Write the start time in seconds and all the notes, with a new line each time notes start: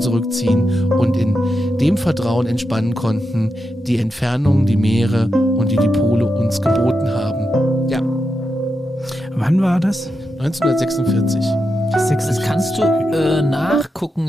Already playing: B3 B4
0.47 G2 F#3 B3 B4
0.91 C4 C5
1.35 B3 B4
4.45 G2 G3 D4
5.33 C4 C5
5.78 G2 G3 D4 D5
6.66 E4 E5
7.54 C3 E3 C4 B4 C5
10.62 E4 E5
11.07 A2 G3 C4
11.94 F#4 F#5
12.82 E4 E5
13.70 D4 D5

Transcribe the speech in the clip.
zurückziehen und in dem Vertrauen entspannen konnten, die Entfernungen, die Meere und die die Pole uns geboten haben. Ja. Wann war das? 1946. 46, das kannst du äh, nachgucken.